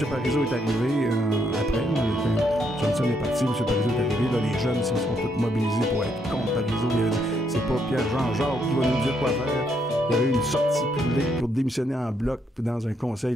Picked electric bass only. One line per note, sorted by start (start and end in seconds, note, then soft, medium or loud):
0.04 0.23 G#1 medium
0.25 0.93 A1 medium
1.74 1.91 C#2 medium
1.95 2.29 E2 medium
2.38 2.55 B1 medium
2.60 3.11 B1 medium
3.25 3.59 B2 medium
3.66 3.84 F#2 medium
3.89 4.06 B2 medium
4.10 4.44 C#2 medium
4.53 5.21 F#1 medium
6.04 6.20 A1 medium
6.25 6.59 C#2 medium
6.68 6.85 A1 medium
6.90 7.41 A1 medium
7.55 7.89 A2 medium
7.98 8.14 E2 medium
8.19 8.36 A2 medium
8.40 8.60 B1 medium
8.61 8.81 C#2 medium
8.84 9.52 D2 medium
10.34 10.51 D2 medium
10.99 11.16 E2 medium
11.20 11.40 E2 medium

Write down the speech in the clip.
Parizeau est arrivé, euh, après, là, quand Johnson est parti, M. Parizeau est arrivé, là, les jeunes sont, sont tous mobilisés pour être contre Parizeau. Il avait dit, c'est pas Pierre-Jean-Jacques qui va nous dire quoi faire. Puis il y avait eu une sortie publique pour démissionner en bloc dans un conseil.